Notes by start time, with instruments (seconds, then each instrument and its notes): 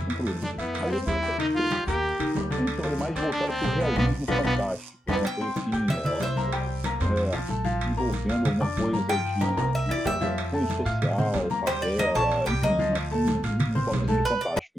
Already playing: upright bass F2, upright piano E3 E4
0.10 high conga, high timbale, long guiro, claves
0.26 upright piano A3 A4, high conga, high timbale
0.43 trombone D4, high conga, low timbale, short guiro
0.57 upright bass F2, trombone B3, upright piano E4 E5, high conga, high timbale, short guiro
0.75 high conga, high timbale, long guiro, claves
0.90 upright piano C4 C5, trombone C4, high conga
1.07 upright bass D#2, trombone E4, high conga, high timbale, low timbale, short guiro
1.22 upright piano G3 G4, short guiro
1.38 upright piano D#3 D#4, trombone D#4, high conga, high timbale, long guiro, claves
1.55 trombone F4, high conga
1.71 upright piano G3 G4, high conga, high timbale, low timbale, short guiro, claves
1.87 upright bass D#2, upright piano A#3 A#4, trombone G4, high conga, high timbale, short guiro
2.03 high conga, long guiro
2.19 upright bass D#2, upright piano D#3 D#4, high conga, high timbale, claves
2.35 upright bass D2, upright piano G3 G4, high conga, low timbale, short guiro
2.50 upright piano D3 D4, high conga, high timbale, short guiro
2.67 high conga, high timbale, long guiro, claves
2.83 upright piano F3 F4, high conga, high timbale
2.99 high conga, low timbale, short guiro
3.15 upright bass D2, trombone C4, upright piano D4 D5, high conga, high timbale, short guiro
3.31 trombone D4, high conga, high timbale, long guiro, claves
3.48 upright piano A3 A4, trombone C4, high conga
3.63 upright bass B1, high conga, high timbale, low timbale, short guiro
3.80 upright piano F3 F4, trombone B3, high conga, short guiro
3.95 upright bass B1, upright piano B3 D4 F4, trombone B3, high conga, high timbale, long guiro, claves
4.28 upright bass B1, upright piano B3 D4 F4, trombone B3, high conga, high timbale, long guiro, claves
4.43 upright bass B1, upright piano B3 D4 F4, trombone B3, high conga, high timbale, long guiro, claves
5.07 upright bass E2, upright piano B3 D4 E4, trombone B3, high conga, high timbale, long guiro, claves
5.24 cuban tres G5, high timbale, long guiro, claves
5.41 upright piano C4 C5 C6, high conga
5.56 high conga, high timbale, short guiro
5.72 upright bass E2, upright piano G4 G5 G6, high conga, high timbale, short guiro
5.88 cuban tres E5, high conga, low conga, high timbale, long guiro, claves
6.04 upright piano E4 E5 E6, cuban tres D5, high conga, low conga
6.20 upright bass C2, cuban tres C5 E5, high conga, high timbale, low timbale, short guiro
6.36 upright piano A#3 A#4 A#5, high conga, short guiro
6.52 upright piano G3 G4 G5, high conga, high timbale, long guiro, claves
6.68 high conga
6.84 upright piano A#3 A#4 A#5, high conga, high timbale, short guiro, claves
7.00 upright bass F2, upright piano C4 C5 C6, high conga, high timbale, short guiro
7.16 high conga, high timbale, long guiro
7.33 upright bass B1, upright piano F3 F4 F5, high conga, high timbale, claves
7.48 upright bass A#1, upright piano A3 A4 A5, high conga, short guiro
7.65 upright piano F3 F4 F5, high conga, short guiro
7.80 high conga, high timbale, long guiro, claves
7.96 upright piano A#3 A#4 A#5, high conga
8.12 high conga, high timbale, short guiro
8.29 upright bass F2, upright piano F4 F5 F6, high conga, high timbale, short guiro
8.45 high conga, low conga, high timbale, long guiro, claves
8.60 upright piano D4 D5 D6, high conga, low conga
8.77 upright bass G2, high conga, high timbale, short guiro
8.93 upright piano A#3 A#4 A#5, high conga, short guiro
9.09 upright piano F3 F4 F5, cuban tres G5, high conga, high timbale, long guiro, claves
9.26 high conga
9.41 upright piano A#3 A#4 A#5, high conga, high timbale, short guiro, claves
9.57 upright bass C2, upright piano A#3 A#4 A#5, high conga, high timbale, short guiro
9.73 cuban tres E5, high conga, long guiro
9.89 upright bass E2, upright piano E3 E4 E5, cuban tres D5, high conga, claves
10.05 upright bass F2, upright piano G3 G4 G5, cuban tres E5, high conga, low timbale, short guiro
10.21 upright piano F3 F4 E5, high conga, low timbale, short guiro
10.38 high conga, high timbale, long guiro, claves
10.53 upright piano A3 A4 A5, high conga
10.70 high conga, high timbale, short guiro
10.85 upright bass A2, upright piano F4 F5 F6, high timbale, short guiro
11.02 high conga, low conga, high timbale, long guiro, claves
11.18 upright piano C4 C5 C6, high conga, low conga
11.34 upright bass D#2, high conga, high timbale, low timbale, short guiro
11.50 upright piano A#3 A#4 A#5, high conga, short guiro
11.66 upright piano G3 G4 G5, cuban tres C5, high conga, high timbale, long guiro, claves
11.82 cuban tres D5, high conga
11.98 upright piano A#3 A#4 A#5, cuban tres D#5, high conga, high timbale, short guiro, claves
12.15 upright bass A#1, upright piano C#4 C#5 C#6, cuban tres A5, high conga, high timbale, short guiro
12.31 high conga, high timbale, long guiro
12.46 upright bass C2, upright piano G3 G4 G5, cuban tres G5, high conga, high timbale, claves
12.62 upright bass D2, upright piano A#3 A#4 A#5, cuban tres D#5, high conga, low timbale, short guiro
12.79 upright piano F3 F4 F5, high conga, short guiro
12.95 high timbale, long guiro, claves
13.11 upright piano A3 A4 A5, high conga
13.27 high conga, high timbale, short guiro
13.43 upright bass A1, upright piano F4 F5 F6, high conga, high timbale, short guiro
13.60 high conga, low conga, high timbale, long guiro, claves
13.75 upright piano C4 C5 C6, high conga, low conga
13.91 upright bass B1, high conga, high timbale, low timbale, short guiro
14.08 upright piano A3 A4 A5, high conga, short guiro
14.25 cuban tres B4
14.41 cuban tres D5
14.56 upright piano F4 A4